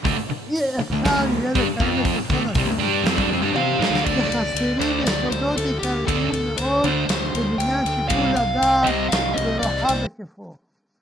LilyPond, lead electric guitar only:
\new Staff \with { instrumentName = "Lead electric guitar" } { \time 4/4 \key d \phrygian \tempo 4 = 119 r1 | r2. f''4 | d''8 d''4 c''8 d''8 c''8 a'8 g'8 | a'8 a'8 c''2 g''4 |
f''8 f''4 ees''8 f''8 ees''8 d''8 c''8 | }